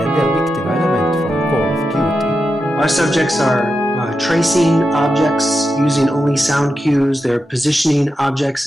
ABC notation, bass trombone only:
X:1
M:3/4
L:1/8
Q:1/4=79
K:A
V:1 name="Bass trombone" clef=bass
C, E, F, E, D, C, | E, D, C,2 B,,2 | A,,6- | A,,6 |]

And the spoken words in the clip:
en del viktiga element från Call of Duty. Our subjects are uh, tracing objects using only sound cues. They're positioning objects